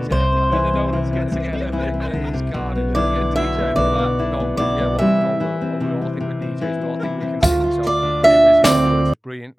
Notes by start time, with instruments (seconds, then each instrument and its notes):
Already playing: nylon-string guitar D2 D3, steel-string acoustic guitar D5
0.10 upright bass C2, nylon-string guitar C3, steel-string acoustic guitar C5
0.33 nylon-string guitar C4
0.52 nylon-string guitar E3 E4
0.73 nylon-string guitar C4
0.93 nylon-string guitar C3 E4
1.13 nylon-string guitar C4
1.32 upright bass C2, nylon-string guitar C3
1.53 nylon-string guitar C4
1.72 nylon-string guitar E3 E4
1.94 nylon-string guitar C4
2.13 upright bass C2, nylon-string guitar D3
2.33 nylon-string guitar C3
2.54 upright bass B1, nylon-string guitar B2
2.75 nylon-string guitar B3
2.95 nylon-string guitar D3 E4, steel-string acoustic guitar D5
3.16 nylon-string guitar B3
3.36 nylon-string guitar B2 E4, steel-string acoustic guitar E5
3.59 nylon-string guitar B3
3.76 upright bass B1, nylon-string guitar B2, steel-string acoustic guitar D5
3.99 nylon-string guitar B3
4.19 nylon-string guitar D3 E4
4.40 nylon-string guitar B3
4.57 upright bass B1, nylon-string guitar B2 E4, steel-string acoustic guitar D5
4.80 nylon-string guitar B3
4.99 nylon-string guitar C3 E3 G3 C4 E4, steel-string acoustic guitar E5
5.21 nylon-string guitar C4
5.40 nylon-string guitar E3 E4
5.61 nylon-string guitar C4
5.80 nylon-string guitar C3 E4
6.02 nylon-string guitar C4
6.20 nylon-string guitar C3
6.42 nylon-string guitar C4
6.61 nylon-string guitar E3 E4
6.81 nylon-string guitar C4
7.02 nylon-string guitar C3 E4
7.23 nylon-string guitar C4
7.42 nylon-string guitar D2 A3, upright bass D2, upright piano F4, kick, closed hi-hat, tambourine
7.64 nylon-string guitar F4
7.83 steel-string acoustic guitar D5, closed hi-hat
8.03 nylon-string guitar D3
8.23 upright piano D4, nylon-string guitar F4, steel-string acoustic guitar E5, closed hi-hat
8.63 nylon-string guitar D2 A3, upright bass D2, upright piano C4, steel-string acoustic guitar D5, snare, closed hi-hat, tambourine
8.83 nylon-string guitar F4
9.05 closed hi-hat